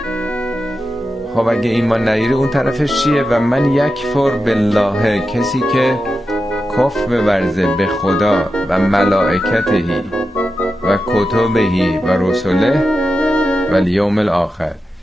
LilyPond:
<<
  \new Staff \with { instrumentName = "Flute" } { \time 6/8 \key b \major \tempo 4. = 87 dis''8 fis''8 dis''8 fis''8 dis''8 fis''8 | r4. b''8. cis'''16 dis'''8 | e'''8 cis'''8 ais''8 b''4. | r4. gis''8. ais''16 b''8 |
des'''8 bes''8 g''8 gis''4. | r4. b''8. cis'''16 dis'''8 | r4. dis'''8. e'''16 fis'''8 | r4. cis'''8 dis'''8 cis'''8 |
b''4. dis''8 b'8 b'8 | \key fis \major cis''8 dis''8 cis''8 dis''8 cis''8 dis''8 | }
  \new Staff \with { instrumentName = "Oboe" } { \time 6/8 \key b \major b'4. r4. | dis''8 dis''8 dis''8 dis''8 dis''8 dis''8 | e''8 e''8 e''8 dis''8 dis''8 dis''8 | dis''8 dis''8 dis''8 dis''8 dis''8 dis''8 |
des''8 des''8 des''8 b'8 b'8 b'8 | bis'8 bis'8 bis'8 cis''8 cis''8 cis''8 | ais'8 ais'8 ais'8 b'8 b'8 b'8 | cis''8 cis''8 cis''8 e''8 e''8 e''8 |
dis''8 dis''8 dis''8 dis''8 dis''8 dis''8 | \key fis \major ais'2. | }
  \new Staff \with { instrumentName = "Clarinet" } { \time 6/8 \key b \major dis'8 fis'8 dis'8 gis'8. ais'16 b'8 | fis'8 fis'8 fis'8 fis'8 fis'8 fis'8 | e'8 e'8 e'8 fis'8 fis'8 fis'8 | gis'8 gis'8 gis'8 gis'8 gis'8 gis'8 |
g'8 g'8 g'8 gis'8 gis'8 gis'8 | fis'8 fis'8 fis'8 e'8 e'8 e'8 | e'8 e'8 e'8 dis'8 dis'8 dis'8 | eis'8 eis'8 eis'8 fis'8 fis'8 fis'8 |
fis'8 fis'8 fis'8 fis'8 fis'8 fis'8 | \key fis \major cis''16 ais'16 cis''16 ais'16 cis''16 ais'16 cis''16 ais'16 cis''16 ais'16 cis''16 ais'16 | }
  \new Staff \with { instrumentName = "French horn" } { \time 6/8 \key b \major fis8 b8 fis8 b8 fis8 b8 | b8 b8 b8 b8 b8 b8 | ais8 ais8 ais8 b8 b8 b8 | b8 b8 b8 b8 b8 b8 |
des'8 des'8 des'8 dis'8 dis'8 dis'8 | dis'8 dis'8 dis'8 cis'8 cis'8 cis'8 | cis'8 cis'8 cis'8 b8 b8 b8 | b8 b8 b8 ais8 ais8 ais8 |
b8 b8 b8 dis'8 b8 b8 | \key fis \major cis'8 dis'8 cis'8 dis'8 cis'8 dis'8 | }
  \new Staff \with { instrumentName = "Bassoon" } { \clef bass \time 6/8 \key b \major b,4. b,4. | b,4. b,4. | cis4. b,4. | gis,4. gis,4. |
bes,4. gis,4. | gis,8 gis,8 gis,8 cis8 cis8 cis8 | fis,8 fis,8 fis,8 gis,8 gis,8 gis,8 | gis,8 gis,8 gis,8 fis,8 fis,8 fis,8 |
b,8 b,8 b,8 b,8 b,8 b,8 | \key fis \major fis,2. | }
>>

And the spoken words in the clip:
خب اگه ایمان نیاره اون طرفش چیه؟ و من یک فر بالله کسی که کف ببرزه به خدا و ملائکتهی و کتبهی و رسوله و لیوم الاخر.